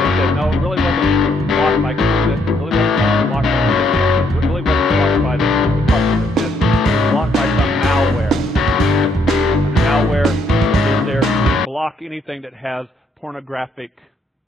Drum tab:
HH |----------------|----------------|----------------|o---o---o---o---|
SD |----------------|----------------|----------------|----o-------o---|
BD |----------------|----------------|----------------|o-----ooo-----o-|

HH |o---o---o---o---|o---o---o---o---|
SD |----o-------o---|----o-------o---|
BD |------ooo-------|o-----ooo-----o-|